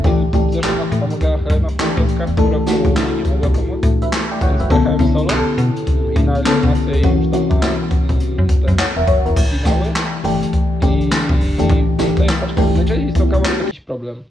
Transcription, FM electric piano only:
0.04 0.25 E3 medium
0.04 0.26 A3 medium
0.04 0.26 D4 medium
0.04 0.26 G4 loud
0.34 0.54 E3 medium
0.34 0.55 A3 medium
0.34 0.55 D4 medium
0.34 0.55 G4 medium
0.63 1.39 E3 medium
0.63 1.39 A3 medium
0.63 1.39 D4 medium
0.63 1.39 G4 medium
1.79 2.17 E3 medium
1.79 2.17 A3 medium
1.79 2.18 D4 medium
1.79 2.18 G4 loud
2.38 2.58 E3 medium
2.38 2.59 A3 medium
2.38 2.59 D4 medium
2.38 2.59 A4 loud
2.67 2.87 E3 medium
2.67 2.88 A3 medium
2.67 2.88 D4 medium
2.67 2.88 F#4 loud
2.96 3.72 E3 medium
2.96 3.72 A3 medium
2.96 3.72 D4 medium
2.96 3.05 E4 medium
3.03 3.76 F#4 medium
4.02 4.30 B4 medium
4.02 4.29 E5 medium
4.31 4.42 D5 medium
4.31 4.41 G5 medium
4.42 4.59 C#5 medium
4.42 4.59 F#5 medium
4.60 4.88 B4 soft
4.60 4.88 E5 medium
4.71 4.91 D3 medium
4.71 4.92 B3 medium
4.71 4.92 C#4 medium
4.71 4.92 A4 loud
5.00 5.20 D3 medium
5.00 5.21 B3 medium
5.00 5.21 C#4 medium
5.00 5.21 E4 medium
5.29 6.05 D3 medium
5.29 6.05 B3 medium
5.29 6.05 C#4 medium
5.29 5.38 G4 medium
5.37 6.09 A4 medium
6.45 6.83 D3 medium
6.45 6.83 B3 medium
6.45 6.84 C#4 medium
6.45 6.84 A4 loud
7.03 7.24 E3 medium
7.03 7.24 A#3 medium
7.03 7.25 C#4 medium
7.03 7.25 F#4 loud
7.32 7.53 E3 medium
7.32 7.54 A#3 medium
7.32 7.54 C#4 medium
7.32 7.54 F#4 medium
7.61 8.38 E3 medium
7.61 8.38 A#3 medium
7.61 8.38 C#4 medium
7.61 8.38 F#4 medium
8.79 8.96 C#5 medium
8.79 8.96 F#5 medium
8.97 9.07 A#4 medium
8.97 9.07 E5 medium
9.08 9.25 F#4 medium
9.08 9.25 C#5 medium
9.26 9.54 E4 medium
9.26 9.53 A#4 medium
9.65 10.04 E3 medium
9.65 10.04 A3 medium
9.65 10.04 D4 medium
9.65 10.04 G4 medium
10.24 10.62 E3 medium
10.24 10.62 A3 medium
10.24 10.62 D4 medium
10.24 10.62 G4 loud
10.82 11.31 E3 medium
10.82 11.31 A3 medium
10.82 11.31 D4 medium
10.82 11.31 G4 medium
11.58 11.85 E3 medium
11.58 11.85 A3 medium
11.58 11.86 D4 medium
11.58 11.86 G4 loud
11.98 12.37 E3 medium
11.98 12.37 A3 medium
11.98 12.37 D4 medium
11.98 12.37 G4 medium
12.57 12.95 E3 loud
12.57 12.95 A3 medium
12.57 12.95 D4 medium
12.57 12.96 G4 loud
13.16 13.43 B3 medium
13.16 13.43 E4 medium
13.45 13.62 C#4 medium
13.45 13.62 F#4 medium
13.63 13.71 D4 medium
13.63 13.71 G4 medium

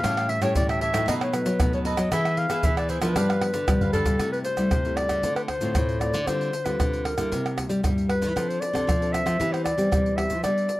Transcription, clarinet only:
0.00 0.31 F5 loud
0.29 0.42 E5 medium
0.42 0.55 C#5 loud
0.56 0.68 D5 loud
0.70 0.81 E5 loud
0.81 1.06 E5 loud
1.09 1.14 D#5 loud
1.22 1.35 C#5 medium
1.34 1.73 B4 medium
1.74 1.80 C#5 medium
1.86 2.14 D#5 medium
2.12 2.40 E5 loud
2.38 2.66 F5 medium
2.64 2.77 E5 loud
2.78 2.91 D5 medium
2.89 3.01 C5 medium
3.02 3.89 B4 medium
3.93 4.30 A4 medium
4.32 4.38 B4 medium
4.45 4.98 C5 loud
4.96 5.35 D5 loud
5.36 5.42 B4 medium
5.48 6.01 C5 medium
6.00 6.28 D5 loud
6.27 6.66 C5 loud
6.65 7.06 B4 medium
7.04 7.57 A#4 medium
8.09 8.51 B4 medium
8.49 8.62 C5 medium
8.61 9.14 D5 medium
9.12 9.54 E5 loud
9.53 9.64 C5 medium
9.64 10.18 D5 loud
10.17 10.43 E5 medium
10.43 10.80 D5 loud

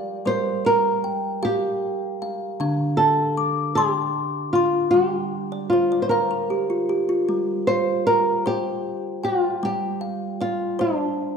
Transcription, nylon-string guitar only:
0.00 0.27 D5 medium
0.27 0.66 C5 medium
0.66 1.44 A#4 medium
1.45 2.28 G4 medium
2.97 3.75 A4 medium
3.75 4.50 G4 medium
4.53 4.90 F4 medium
4.91 5.69 G4 medium
5.70 6.02 F4 medium
6.02 6.09 C5 medium
6.09 6.94 A#4 medium
7.67 8.04 C5 medium
8.07 8.43 A#4 medium
8.47 9.24 G4 medium
9.24 9.64 F4 medium
9.65 10.41 G4 medium
10.41 10.81 F4 medium
10.81 11.37 D4 medium

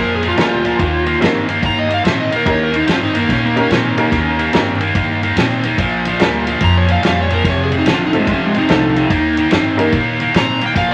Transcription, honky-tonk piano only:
0.37 0.79 A#3 medium
0.37 0.79 D4 medium
0.37 0.79 F4 medium
0.37 0.80 G#4 medium
0.37 0.79 A#4 medium
1.20 1.45 A#3 medium
1.20 1.45 C#4 medium
1.20 1.46 D#4 medium
1.20 1.46 G4 medium
1.20 1.46 A#4 medium
2.46 2.70 A#3 medium
2.46 2.70 C#4 medium
2.46 2.70 D#4 medium
2.46 2.71 G4 medium
2.46 2.71 A#4 medium
3.56 3.95 A#3 medium
3.56 3.95 C#4 medium
3.56 3.95 D#4 medium
3.56 3.95 G4 medium
3.56 3.95 A#4 medium
3.98 4.51 A#3 medium
3.98 4.51 C#4 medium
3.98 4.51 D#4 medium
3.98 4.51 G4 medium
3.98 4.51 A#4 medium
4.53 4.78 A#3 medium
4.53 4.78 C#4 medium
4.53 4.78 D#4 medium
4.53 4.78 G4 medium
4.53 4.78 A#4 medium
6.20 6.44 A#3 medium
6.20 6.44 D4 medium
6.20 6.44 F4 medium
6.20 6.44 G#4 medium
6.20 6.44 A#4 medium
8.13 8.26 A3 medium
8.13 8.26 C4 medium
8.13 8.26 D#4 medium
8.13 8.26 F4 medium
8.13 8.26 A4 medium
8.69 9.10 A3 medium
8.69 9.10 C4 medium
8.69 9.10 D#4 medium
8.69 9.11 F4 medium
8.69 9.10 A4 medium
9.77 9.91 A#3 medium
9.77 9.91 C#4 medium
9.77 9.91 D#4 medium
9.77 9.91 G4 medium
9.77 9.91 A#4 medium

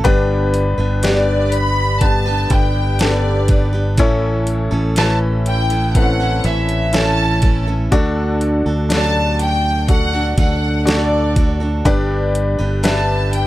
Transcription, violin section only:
1.05 1.50 D5 medium
1.52 2.02 B5 loud
2.02 2.51 A5 medium
2.53 3.01 G5 medium
3.03 3.75 D5 medium
4.98 5.18 A5 loud
5.47 5.92 G5 medium
5.97 6.45 F#5 medium
6.47 6.95 E5 medium
6.97 7.65 A5 medium
8.93 9.38 A5 loud
9.43 9.90 G5 loud
9.91 10.35 F#5 loud
10.39 10.84 F#5 medium
10.88 11.61 D5 medium
12.86 13.31 A5 medium
13.34 13.46 G5 medium

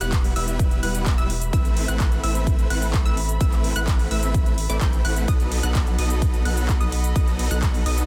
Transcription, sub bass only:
0.01 0.34 E1 loud
0.36 0.81 E1 loud
0.83 1.16 E1 loud
1.18 1.51 E1 loud
1.53 1.86 A1 loud
1.88 2.21 A1 loud
2.24 2.68 A1 loud
2.70 3.03 A1 loud
3.06 3.38 A1 loud
3.41 3.73 A1 loud
3.76 4.09 A1 loud
4.11 4.67 A1 loud
4.70 4.79 A1 loud
4.81 5.02 A1 loud
5.05 5.26 A1 loud
5.28 5.61 B1 loud
5.63 5.96 B1 loud
5.98 6.43 B1 loud
6.45 6.78 B1 loud
6.80 7.13 B1 medium
7.16 7.49 B1 medium
7.51 7.84 B1 loud
7.86 8.06 B1 medium

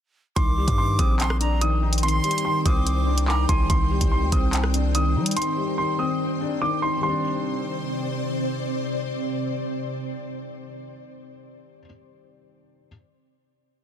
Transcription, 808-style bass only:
0.36 0.66 C2 loud
0.68 0.98 G2 loud
0.99 2.20 A#1 loud
2.66 3.46 C2 loud
3.49 3.69 C2 loud
3.70 4.00 C2 loud
4.01 4.23 C2 loud
4.22 4.32 D2 loud
4.32 5.17 C2 loud
5.16 5.35 G3 loud

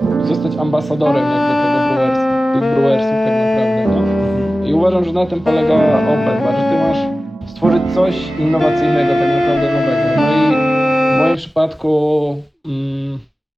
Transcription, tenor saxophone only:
1.05 1.98 D4 medium
1.97 2.59 C4 medium
2.61 2.93 A#3 medium
2.91 3.87 A3 medium
3.86 5.07 G3 medium
5.46 5.79 A#3 medium
5.77 6.41 A3 medium
6.40 7.33 C#4 medium
8.61 9.59 F4 medium
9.57 10.19 E4 medium
10.18 10.52 D4 medium
10.50 11.35 C4 medium

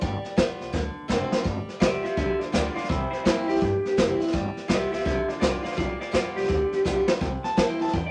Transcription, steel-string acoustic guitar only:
0.01 0.35 G3 loud
0.37 0.72 G3 medium
0.37 0.72 B3 medium
0.37 0.72 F4 loud
0.73 1.07 D3 medium
1.08 1.43 D3 medium
1.08 1.44 A3 medium
1.08 1.44 C4 medium
1.08 1.44 F#4 medium
1.44 1.79 G3 medium
1.80 2.03 G3 loud
1.80 2.03 B3 medium
1.80 2.01 F4 loud
2.03 2.17 B3 soft
2.03 2.16 F4 medium
2.17 2.87 D3 medium
2.52 2.75 G3 medium
2.52 2.75 B3 medium
2.52 2.74 F4 loud
2.76 2.89 B3 soft
2.76 2.89 F4 medium
2.89 3.59 C3 medium
3.25 3.47 E3 medium
3.25 3.47 A#3 loud
3.25 3.48 C4 loud
3.25 3.47 E4 loud
3.48 3.61 C4 soft
3.48 3.61 E4 medium
3.61 4.31 G2 medium
3.97 4.19 E3 medium
3.97 4.19 A#3 medium
3.97 4.20 C4 medium
3.97 4.19 E4 loud
4.20 4.34 C4 medium
4.20 4.33 E4 medium
4.33 4.67 G3 loud
4.68 4.91 G3 medium
4.68 4.91 B3 medium
4.68 4.90 F4 loud
4.92 5.06 B3 soft
4.92 5.05 F4 medium
5.05 5.75 D3 medium
5.41 5.63 G3 medium
5.41 5.63 B3 medium
5.41 5.62 F4 loud
5.63 5.77 B3 soft
5.63 5.76 F4 medium
5.77 6.10 G3 medium
6.12 6.47 G3 medium
6.12 6.48 B3 loud
6.12 6.48 F4 loud
6.48 7.18 D3 loud
6.85 7.07 G3 medium
6.85 7.07 B3 medium
6.85 7.06 F4 loud
7.08 7.21 B3 soft
7.08 7.21 F4 medium
7.21 7.90 C3 loud
7.57 7.79 E3 medium
7.57 7.79 A#3 medium
7.57 7.79 C4 medium
7.57 7.78 E4 medium
7.79 7.93 C4 soft
7.79 7.93 E4 medium
7.93 8.11 G2 medium

